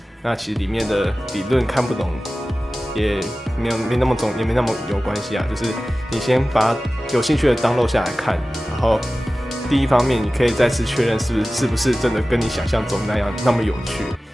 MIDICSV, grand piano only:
0, 0, Header, 1, 2, 480
1, 0, Start_track
1, 0, Tempo, 483871
1, 556, Time_signature, 4, 2, 24, 8
1, 14044, End_track
2, 0, Start_track
2, 0, Title_t, "Grand piano"
2, 0, Program_c, 0, 0
2, 796, Note_on_c, 0, 51, 69
2, 796, Note_on_c, 0, 61, 64
2, 796, Note_on_c, 0, 65, 61
2, 796, Note_on_c, 0, 66, 64
2, 796, Note_on_c, 0, 70, 61
2, 796, Note_on_c, 0, 75, 78
2, 934, Note_off_c, 0, 51, 0
2, 934, Note_off_c, 0, 61, 0
2, 934, Note_off_c, 0, 65, 0
2, 934, Note_off_c, 0, 66, 0
2, 934, Note_off_c, 0, 70, 0
2, 934, Note_off_c, 0, 75, 0
2, 1163, Note_on_c, 0, 47, 67
2, 1163, Note_on_c, 0, 61, 61
2, 1163, Note_on_c, 0, 66, 60
2, 1163, Note_on_c, 0, 70, 60
2, 1163, Note_on_c, 0, 71, 61
2, 1163, Note_on_c, 0, 75, 73
2, 1373, Note_off_c, 0, 47, 0
2, 1373, Note_off_c, 0, 61, 0
2, 1373, Note_off_c, 0, 66, 0
2, 1373, Note_off_c, 0, 70, 0
2, 1373, Note_off_c, 0, 71, 0
2, 1373, Note_off_c, 0, 75, 0
2, 1516, Note_on_c, 0, 47, 75
2, 1516, Note_on_c, 0, 61, 69
2, 1516, Note_on_c, 0, 66, 69
2, 1516, Note_on_c, 0, 70, 70
2, 1516, Note_on_c, 0, 71, 69
2, 1516, Note_on_c, 0, 75, 87
2, 1852, Note_off_c, 0, 47, 0
2, 1853, Note_off_c, 0, 61, 0
2, 1853, Note_off_c, 0, 66, 0
2, 1853, Note_off_c, 0, 70, 0
2, 1853, Note_off_c, 0, 71, 0
2, 1853, Note_off_c, 0, 75, 0
2, 1882, Note_on_c, 0, 61, 84
2, 1882, Note_on_c, 0, 66, 86
2, 1882, Note_on_c, 0, 70, 85
2, 1882, Note_on_c, 0, 71, 85
2, 1882, Note_on_c, 0, 75, 99
2, 1883, Note_on_c, 0, 47, 92
2, 2008, Note_off_c, 0, 61, 0
2, 2008, Note_off_c, 0, 66, 0
2, 2009, Note_off_c, 0, 47, 0
2, 2009, Note_off_c, 0, 70, 0
2, 2009, Note_off_c, 0, 71, 0
2, 2009, Note_off_c, 0, 75, 0
2, 2235, Note_on_c, 0, 61, 75
2, 2236, Note_on_c, 0, 49, 81
2, 2236, Note_on_c, 0, 65, 75
2, 2236, Note_on_c, 0, 68, 76
2, 2236, Note_on_c, 0, 71, 77
2, 2236, Note_on_c, 0, 75, 91
2, 2689, Note_off_c, 0, 49, 0
2, 2689, Note_off_c, 0, 61, 0
2, 2689, Note_off_c, 0, 65, 0
2, 2689, Note_off_c, 0, 68, 0
2, 2689, Note_off_c, 0, 71, 0
2, 2689, Note_off_c, 0, 75, 0
2, 2716, Note_on_c, 0, 49, 69
2, 2716, Note_on_c, 0, 61, 65
2, 2716, Note_on_c, 0, 65, 64
2, 2716, Note_on_c, 0, 68, 65
2, 2716, Note_on_c, 0, 71, 62
2, 2716, Note_on_c, 0, 75, 77
2, 2854, Note_off_c, 0, 49, 0
2, 2854, Note_off_c, 0, 61, 0
2, 2854, Note_off_c, 0, 65, 0
2, 2854, Note_off_c, 0, 68, 0
2, 2854, Note_off_c, 0, 71, 0
2, 2854, Note_off_c, 0, 75, 0
2, 3082, Note_on_c, 0, 49, 68
2, 3082, Note_on_c, 0, 61, 63
2, 3082, Note_on_c, 0, 65, 63
2, 3082, Note_on_c, 0, 68, 63
2, 3082, Note_on_c, 0, 71, 62
2, 3082, Note_on_c, 0, 75, 73
2, 3292, Note_off_c, 0, 49, 0
2, 3292, Note_off_c, 0, 61, 0
2, 3292, Note_off_c, 0, 65, 0
2, 3292, Note_off_c, 0, 68, 0
2, 3292, Note_off_c, 0, 71, 0
2, 3292, Note_off_c, 0, 75, 0
2, 3435, Note_on_c, 0, 59, 70
2, 3435, Note_on_c, 0, 65, 68
2, 3435, Note_on_c, 0, 74, 83
2, 3436, Note_on_c, 0, 46, 77
2, 3436, Note_on_c, 0, 68, 73
2, 3436, Note_on_c, 0, 70, 71
2, 3772, Note_off_c, 0, 46, 0
2, 3772, Note_off_c, 0, 59, 0
2, 3772, Note_off_c, 0, 65, 0
2, 3772, Note_off_c, 0, 68, 0
2, 3772, Note_off_c, 0, 70, 0
2, 3772, Note_off_c, 0, 74, 0
2, 3802, Note_on_c, 0, 46, 94
2, 3802, Note_on_c, 0, 59, 85
2, 3802, Note_on_c, 0, 65, 85
2, 3802, Note_on_c, 0, 68, 82
2, 3802, Note_on_c, 0, 70, 83
2, 3802, Note_on_c, 0, 74, 102
2, 3928, Note_off_c, 0, 46, 0
2, 3928, Note_off_c, 0, 59, 0
2, 3928, Note_off_c, 0, 65, 0
2, 3928, Note_off_c, 0, 68, 0
2, 3928, Note_off_c, 0, 70, 0
2, 3928, Note_off_c, 0, 74, 0
2, 4155, Note_on_c, 0, 51, 81
2, 4155, Note_on_c, 0, 61, 76
2, 4155, Note_on_c, 0, 65, 77
2, 4155, Note_on_c, 0, 66, 76
2, 4155, Note_on_c, 0, 70, 76
2, 4155, Note_on_c, 0, 75, 92
2, 4608, Note_off_c, 0, 75, 0
2, 4609, Note_off_c, 0, 51, 0
2, 4609, Note_off_c, 0, 61, 0
2, 4609, Note_off_c, 0, 65, 0
2, 4609, Note_off_c, 0, 66, 0
2, 4609, Note_off_c, 0, 70, 0
2, 4635, Note_on_c, 0, 61, 66
2, 4635, Note_on_c, 0, 65, 64
2, 4635, Note_on_c, 0, 66, 64
2, 4635, Note_on_c, 0, 70, 64
2, 4635, Note_on_c, 0, 75, 76
2, 4636, Note_on_c, 0, 51, 72
2, 4774, Note_off_c, 0, 51, 0
2, 4774, Note_off_c, 0, 61, 0
2, 4774, Note_off_c, 0, 65, 0
2, 4774, Note_off_c, 0, 66, 0
2, 4774, Note_off_c, 0, 70, 0
2, 4774, Note_off_c, 0, 75, 0
2, 5001, Note_on_c, 0, 61, 63
2, 5001, Note_on_c, 0, 71, 61
2, 5002, Note_on_c, 0, 47, 69
2, 5002, Note_on_c, 0, 66, 62
2, 5002, Note_on_c, 0, 70, 64
2, 5002, Note_on_c, 0, 75, 75
2, 5212, Note_off_c, 0, 47, 0
2, 5212, Note_off_c, 0, 61, 0
2, 5212, Note_off_c, 0, 66, 0
2, 5212, Note_off_c, 0, 70, 0
2, 5212, Note_off_c, 0, 71, 0
2, 5212, Note_off_c, 0, 75, 0
2, 5356, Note_on_c, 0, 47, 78
2, 5356, Note_on_c, 0, 61, 71
2, 5356, Note_on_c, 0, 66, 71
2, 5356, Note_on_c, 0, 70, 71
2, 5356, Note_on_c, 0, 71, 70
2, 5356, Note_on_c, 0, 75, 86
2, 5692, Note_off_c, 0, 47, 0
2, 5692, Note_off_c, 0, 61, 0
2, 5692, Note_off_c, 0, 66, 0
2, 5692, Note_off_c, 0, 70, 0
2, 5692, Note_off_c, 0, 71, 0
2, 5692, Note_off_c, 0, 75, 0
2, 5722, Note_on_c, 0, 47, 92
2, 5722, Note_on_c, 0, 61, 83
2, 5722, Note_on_c, 0, 66, 83
2, 5722, Note_on_c, 0, 70, 85
2, 5722, Note_on_c, 0, 71, 88
2, 5722, Note_on_c, 0, 75, 99
2, 5848, Note_off_c, 0, 47, 0
2, 5848, Note_off_c, 0, 61, 0
2, 5848, Note_off_c, 0, 66, 0
2, 5848, Note_off_c, 0, 70, 0
2, 5848, Note_off_c, 0, 71, 0
2, 5848, Note_off_c, 0, 75, 0
2, 6075, Note_on_c, 0, 65, 76
2, 6076, Note_on_c, 0, 49, 81
2, 6076, Note_on_c, 0, 61, 75
2, 6076, Note_on_c, 0, 68, 79
2, 6076, Note_on_c, 0, 71, 76
2, 6076, Note_on_c, 0, 75, 90
2, 6529, Note_off_c, 0, 49, 0
2, 6529, Note_off_c, 0, 61, 0
2, 6529, Note_off_c, 0, 65, 0
2, 6529, Note_off_c, 0, 68, 0
2, 6529, Note_off_c, 0, 71, 0
2, 6529, Note_off_c, 0, 75, 0
2, 6555, Note_on_c, 0, 49, 72
2, 6555, Note_on_c, 0, 61, 63
2, 6555, Note_on_c, 0, 65, 62
2, 6555, Note_on_c, 0, 68, 65
2, 6555, Note_on_c, 0, 71, 64
2, 6555, Note_on_c, 0, 75, 76
2, 6694, Note_off_c, 0, 49, 0
2, 6694, Note_off_c, 0, 61, 0
2, 6694, Note_off_c, 0, 65, 0
2, 6694, Note_off_c, 0, 68, 0
2, 6694, Note_off_c, 0, 71, 0
2, 6694, Note_off_c, 0, 75, 0
2, 6922, Note_on_c, 0, 65, 63
2, 6922, Note_on_c, 0, 68, 61
2, 6922, Note_on_c, 0, 75, 74
2, 6923, Note_on_c, 0, 49, 68
2, 6923, Note_on_c, 0, 61, 62
2, 6923, Note_on_c, 0, 71, 62
2, 7132, Note_off_c, 0, 49, 0
2, 7132, Note_off_c, 0, 61, 0
2, 7132, Note_off_c, 0, 65, 0
2, 7132, Note_off_c, 0, 68, 0
2, 7132, Note_off_c, 0, 71, 0
2, 7132, Note_off_c, 0, 75, 0
2, 7275, Note_on_c, 0, 46, 78
2, 7275, Note_on_c, 0, 65, 72
2, 7275, Note_on_c, 0, 68, 69
2, 7275, Note_on_c, 0, 70, 70
2, 7275, Note_on_c, 0, 74, 86
2, 7276, Note_on_c, 0, 59, 69
2, 7612, Note_off_c, 0, 46, 0
2, 7612, Note_off_c, 0, 59, 0
2, 7612, Note_off_c, 0, 65, 0
2, 7612, Note_off_c, 0, 68, 0
2, 7612, Note_off_c, 0, 70, 0
2, 7612, Note_off_c, 0, 74, 0
2, 7642, Note_on_c, 0, 46, 90
2, 7642, Note_on_c, 0, 59, 83
2, 7642, Note_on_c, 0, 65, 84
2, 7642, Note_on_c, 0, 68, 85
2, 7642, Note_on_c, 0, 70, 84
2, 7642, Note_on_c, 0, 74, 105
2, 7768, Note_off_c, 0, 46, 0
2, 7768, Note_off_c, 0, 59, 0
2, 7768, Note_off_c, 0, 65, 0
2, 7768, Note_off_c, 0, 68, 0
2, 7768, Note_off_c, 0, 70, 0
2, 7768, Note_off_c, 0, 74, 0
2, 7996, Note_on_c, 0, 51, 82
2, 7996, Note_on_c, 0, 61, 77
2, 7996, Note_on_c, 0, 65, 75
2, 7996, Note_on_c, 0, 66, 78
2, 7996, Note_on_c, 0, 70, 75
2, 7996, Note_on_c, 0, 75, 91
2, 8449, Note_off_c, 0, 51, 0
2, 8449, Note_off_c, 0, 61, 0
2, 8449, Note_off_c, 0, 65, 0
2, 8449, Note_off_c, 0, 66, 0
2, 8449, Note_off_c, 0, 70, 0
2, 8449, Note_off_c, 0, 75, 0
2, 8476, Note_on_c, 0, 51, 69
2, 8476, Note_on_c, 0, 61, 65
2, 8476, Note_on_c, 0, 65, 65
2, 8476, Note_on_c, 0, 66, 62
2, 8476, Note_on_c, 0, 70, 65
2, 8476, Note_on_c, 0, 75, 78
2, 8614, Note_off_c, 0, 51, 0
2, 8614, Note_off_c, 0, 61, 0
2, 8614, Note_off_c, 0, 65, 0
2, 8614, Note_off_c, 0, 66, 0
2, 8614, Note_off_c, 0, 70, 0
2, 8614, Note_off_c, 0, 75, 0
2, 8842, Note_on_c, 0, 47, 71
2, 8842, Note_on_c, 0, 61, 65
2, 8842, Note_on_c, 0, 66, 61
2, 8842, Note_on_c, 0, 70, 61
2, 8842, Note_on_c, 0, 71, 62
2, 8842, Note_on_c, 0, 75, 75
2, 9052, Note_off_c, 0, 47, 0
2, 9052, Note_off_c, 0, 61, 0
2, 9052, Note_off_c, 0, 66, 0
2, 9052, Note_off_c, 0, 70, 0
2, 9052, Note_off_c, 0, 71, 0
2, 9052, Note_off_c, 0, 75, 0
2, 9196, Note_on_c, 0, 47, 79
2, 9196, Note_on_c, 0, 61, 72
2, 9196, Note_on_c, 0, 66, 72
2, 9196, Note_on_c, 0, 70, 71
2, 9196, Note_on_c, 0, 71, 70
2, 9196, Note_on_c, 0, 75, 86
2, 9532, Note_off_c, 0, 47, 0
2, 9532, Note_off_c, 0, 61, 0
2, 9532, Note_off_c, 0, 66, 0
2, 9532, Note_off_c, 0, 71, 0
2, 9532, Note_off_c, 0, 75, 0
2, 9533, Note_off_c, 0, 70, 0
2, 9563, Note_on_c, 0, 47, 94
2, 9563, Note_on_c, 0, 61, 84
2, 9563, Note_on_c, 0, 66, 83
2, 9563, Note_on_c, 0, 70, 85
2, 9563, Note_on_c, 0, 71, 86
2, 9563, Note_on_c, 0, 75, 105
2, 9689, Note_off_c, 0, 47, 0
2, 9689, Note_off_c, 0, 61, 0
2, 9689, Note_off_c, 0, 66, 0
2, 9689, Note_off_c, 0, 70, 0
2, 9689, Note_off_c, 0, 71, 0
2, 9689, Note_off_c, 0, 75, 0
2, 9915, Note_on_c, 0, 49, 84
2, 9915, Note_on_c, 0, 71, 77
2, 9916, Note_on_c, 0, 61, 77
2, 9916, Note_on_c, 0, 65, 76
2, 9916, Note_on_c, 0, 68, 75
2, 9916, Note_on_c, 0, 75, 92
2, 10369, Note_off_c, 0, 49, 0
2, 10369, Note_off_c, 0, 61, 0
2, 10369, Note_off_c, 0, 65, 0
2, 10369, Note_off_c, 0, 68, 0
2, 10369, Note_off_c, 0, 71, 0
2, 10369, Note_off_c, 0, 75, 0
2, 10396, Note_on_c, 0, 49, 73
2, 10396, Note_on_c, 0, 61, 64
2, 10396, Note_on_c, 0, 65, 65
2, 10396, Note_on_c, 0, 68, 62
2, 10396, Note_on_c, 0, 71, 65
2, 10396, Note_on_c, 0, 75, 77
2, 10534, Note_off_c, 0, 49, 0
2, 10534, Note_off_c, 0, 61, 0
2, 10534, Note_off_c, 0, 65, 0
2, 10534, Note_off_c, 0, 68, 0
2, 10534, Note_off_c, 0, 71, 0
2, 10534, Note_off_c, 0, 75, 0
2, 10762, Note_on_c, 0, 49, 67
2, 10762, Note_on_c, 0, 61, 62
2, 10762, Note_on_c, 0, 65, 63
2, 10762, Note_on_c, 0, 68, 64
2, 10762, Note_on_c, 0, 71, 64
2, 10762, Note_on_c, 0, 75, 77
2, 10972, Note_off_c, 0, 49, 0
2, 10972, Note_off_c, 0, 61, 0
2, 10972, Note_off_c, 0, 65, 0
2, 10972, Note_off_c, 0, 68, 0
2, 10972, Note_off_c, 0, 71, 0
2, 10972, Note_off_c, 0, 75, 0
2, 11115, Note_on_c, 0, 46, 81
2, 11115, Note_on_c, 0, 59, 74
2, 11115, Note_on_c, 0, 65, 73
2, 11115, Note_on_c, 0, 68, 73
2, 11115, Note_on_c, 0, 70, 71
2, 11115, Note_on_c, 0, 74, 86
2, 11452, Note_off_c, 0, 46, 0
2, 11452, Note_off_c, 0, 59, 0
2, 11452, Note_off_c, 0, 65, 0
2, 11452, Note_off_c, 0, 68, 0
2, 11452, Note_off_c, 0, 70, 0
2, 11452, Note_off_c, 0, 74, 0
2, 11482, Note_on_c, 0, 46, 92
2, 11482, Note_on_c, 0, 59, 85
2, 11482, Note_on_c, 0, 65, 83
2, 11482, Note_on_c, 0, 68, 83
2, 11482, Note_on_c, 0, 70, 86
2, 11482, Note_on_c, 0, 74, 105
2, 11608, Note_off_c, 0, 46, 0
2, 11608, Note_off_c, 0, 59, 0
2, 11608, Note_off_c, 0, 65, 0
2, 11608, Note_off_c, 0, 68, 0
2, 11608, Note_off_c, 0, 70, 0
2, 11608, Note_off_c, 0, 74, 0
2, 11835, Note_on_c, 0, 51, 82
2, 11835, Note_on_c, 0, 61, 79
2, 11835, Note_on_c, 0, 65, 76
2, 11835, Note_on_c, 0, 66, 77
2, 11835, Note_on_c, 0, 70, 79
2, 11835, Note_on_c, 0, 75, 94
2, 12288, Note_off_c, 0, 51, 0
2, 12288, Note_off_c, 0, 65, 0
2, 12288, Note_off_c, 0, 66, 0
2, 12288, Note_off_c, 0, 70, 0
2, 12288, Note_off_c, 0, 75, 0
2, 12289, Note_off_c, 0, 61, 0
2, 12315, Note_on_c, 0, 51, 71
2, 12315, Note_on_c, 0, 61, 65
2, 12315, Note_on_c, 0, 65, 67
2, 12315, Note_on_c, 0, 66, 68
2, 12315, Note_on_c, 0, 70, 66
2, 12315, Note_on_c, 0, 75, 81
2, 12454, Note_off_c, 0, 51, 0
2, 12454, Note_off_c, 0, 61, 0
2, 12454, Note_off_c, 0, 65, 0
2, 12454, Note_off_c, 0, 66, 0
2, 12454, Note_off_c, 0, 70, 0
2, 12454, Note_off_c, 0, 75, 0
2, 12682, Note_on_c, 0, 47, 73
2, 12682, Note_on_c, 0, 61, 61
2, 12682, Note_on_c, 0, 66, 65
2, 12682, Note_on_c, 0, 70, 65
2, 12682, Note_on_c, 0, 71, 66
2, 12682, Note_on_c, 0, 75, 77
2, 12892, Note_off_c, 0, 47, 0
2, 12892, Note_off_c, 0, 61, 0
2, 12892, Note_off_c, 0, 66, 0
2, 12892, Note_off_c, 0, 70, 0
2, 12892, Note_off_c, 0, 71, 0
2, 12892, Note_off_c, 0, 75, 0
2, 13035, Note_on_c, 0, 47, 76
2, 13035, Note_on_c, 0, 66, 73
2, 13035, Note_on_c, 0, 70, 72
2, 13035, Note_on_c, 0, 75, 86
2, 13036, Note_on_c, 0, 61, 75
2, 13036, Note_on_c, 0, 71, 71
2, 13372, Note_off_c, 0, 47, 0
2, 13372, Note_off_c, 0, 61, 0
2, 13372, Note_off_c, 0, 66, 0
2, 13372, Note_off_c, 0, 70, 0
2, 13372, Note_off_c, 0, 71, 0
2, 13372, Note_off_c, 0, 75, 0
2, 13402, Note_on_c, 0, 47, 96
2, 13402, Note_on_c, 0, 61, 85
2, 13402, Note_on_c, 0, 66, 87
2, 13402, Note_on_c, 0, 70, 83
2, 13402, Note_on_c, 0, 71, 87
2, 13402, Note_on_c, 0, 75, 106
2, 13528, Note_off_c, 0, 47, 0
2, 13528, Note_off_c, 0, 61, 0
2, 13528, Note_off_c, 0, 66, 0
2, 13528, Note_off_c, 0, 70, 0
2, 13528, Note_off_c, 0, 71, 0
2, 13528, Note_off_c, 0, 75, 0
2, 13756, Note_on_c, 0, 49, 84
2, 13756, Note_on_c, 0, 61, 78
2, 13756, Note_on_c, 0, 65, 79
2, 13756, Note_on_c, 0, 68, 79
2, 13756, Note_on_c, 0, 71, 79
2, 13756, Note_on_c, 0, 75, 93
2, 14044, Note_off_c, 0, 49, 0
2, 14044, Note_off_c, 0, 61, 0
2, 14044, Note_off_c, 0, 65, 0
2, 14044, Note_off_c, 0, 68, 0
2, 14044, Note_off_c, 0, 71, 0
2, 14044, Note_off_c, 0, 75, 0
2, 14044, End_track
0, 0, End_of_file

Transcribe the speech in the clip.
那其实里面的理论看不懂，也没有没那么重，也没那么有关系啊。就是你先把 有兴趣的 download 下来看，然后 第一方面你可以再次确认是不是是不是真的跟你想象中那样那么有趣。